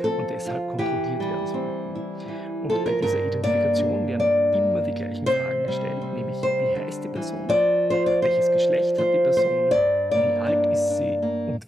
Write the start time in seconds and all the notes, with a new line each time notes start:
Already playing: F3 F4
0.04 C4 A4
0.47 F4
0.78 E3 G4
1.20 G3
1.54 C4
1.95 E4
2.28 E3
2.70 F3 A4
2.86 A#4
3.02 G2 A#4
3.44 A#3 D5
3.78 D4
4.20 D5
4.52 A#3
5.26 C3 C5
5.68 G3
6.01 C4
6.43 C5
6.75 D3
7.16 E3
7.49 F3 D5
7.90 F4 C5
8.06 D5
8.22 C5
8.98 F4 C5
9.37 C5
9.71 G2 D5
10.11 A#3 D5
10.48 D4
10.90 D4
11.22 A#3